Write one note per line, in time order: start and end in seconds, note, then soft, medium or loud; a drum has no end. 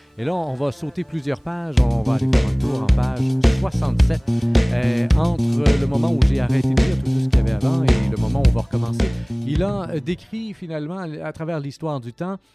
1.77 1.99 C2 loud
1.77 kick loud
1.77 closed hi-hat medium
1.90 closed hi-hat soft
2.05 2.16 C3 medium
2.05 open hi-hat medium
2.19 2.31 C3 medium
2.19 closed hi-hat soft
2.33 2.64 C2 medium
2.33 kick loud
2.33 snare loud
2.33 closed hi-hat medium
2.47 closed hi-hat medium
2.60 2.83 C3 loud
2.60 open hi-hat medium
2.75 closed hi-hat soft
2.88 3.10 C2 loud
2.88 kick loud
2.88 closed hi-hat medium
3.03 closed hi-hat medium
3.16 3.39 C3 medium
3.16 open hi-hat medium
3.30 closed hi-hat soft
3.43 3.65 C2 medium
3.43 kick loud
3.43 snare loud
3.43 closed hi-hat medium
3.57 closed hi-hat soft
3.72 4.15 A#1 medium
3.72 open hi-hat medium
3.85 closed hi-hat medium
3.99 kick loud
3.99 closed hi-hat medium
4.14 closed hi-hat soft
4.27 4.38 A#2 medium
4.27 open hi-hat medium
4.42 4.52 A#2 medium
4.42 closed hi-hat medium
4.55 4.76 A#1 medium
4.55 kick loud
4.55 snare loud
4.55 closed hi-hat medium
4.69 closed hi-hat soft
4.82 5.04 A#2 loud
4.82 open hi-hat medium
4.97 closed hi-hat soft
5.10 5.32 A#1 loud
5.10 kick medium
5.10 closed hi-hat medium
5.25 closed hi-hat medium
5.38 5.59 A#2 medium
5.38 open hi-hat medium
5.52 closed hi-hat soft
5.66 5.88 A#1 medium
5.66 kick loud
5.66 snare loud
5.66 closed hi-hat medium
5.80 closed hi-hat soft
5.94 6.15 A#2 medium
5.94 open hi-hat medium
6.08 closed hi-hat soft
6.22 6.43 C2 loud
6.22 kick loud
6.22 closed hi-hat medium
6.35 closed hi-hat soft
6.49 6.60 C3 loud
6.49 open hi-hat medium
6.64 6.74 C3 loud
6.64 closed hi-hat soft
6.77 6.99 C2 medium
6.77 kick loud
6.77 snare loud
6.77 closed hi-hat medium
6.92 closed hi-hat medium
7.05 7.27 C3 medium
7.05 open hi-hat medium
7.20 closed hi-hat soft
7.32 7.55 C2 loud
7.32 kick loud
7.32 closed hi-hat medium
7.47 closed hi-hat soft
7.61 7.91 C3 loud
7.61 open hi-hat medium
7.74 closed hi-hat soft
7.87 8.10 C2 medium
7.87 kick loud
7.87 snare loud
7.87 closed hi-hat medium
8.03 closed hi-hat soft
8.16 8.59 A#1 medium
8.16 open hi-hat medium
8.30 closed hi-hat soft
8.45 kick loud
8.45 closed hi-hat medium
8.59 closed hi-hat soft
8.72 8.83 A#2 medium
8.72 open hi-hat medium
8.86 8.97 A#2 medium
8.86 closed hi-hat medium
8.99 9.21 A#1 loud
8.99 kick loud
8.99 snare loud
8.99 closed hi-hat medium
9.13 closed hi-hat soft
9.27 9.50 A#2 medium
9.27 open hi-hat medium
9.42 closed hi-hat soft
9.55 9.77 A#1 loud
9.55 kick loud
9.55 high tom medium
9.68 high tom soft
9.85 10.05 A#2 medium
9.96 mid tom medium
10.10 10.41 A#1 loud
10.10 kick medium
10.10 mid tom medium
10.38 10.61 A#2 medium
10.38 floor tom medium
10.52 floor tom medium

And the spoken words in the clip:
Et là, on va sauter plusieurs pages, on va aller faire un tour en page 67. Euh, entre le moment où j'ai arrêté de lire tout ce qu'il y avait avant et le moment où on va recommencer, il a euh, décrit finalement à travers l'histoire du temps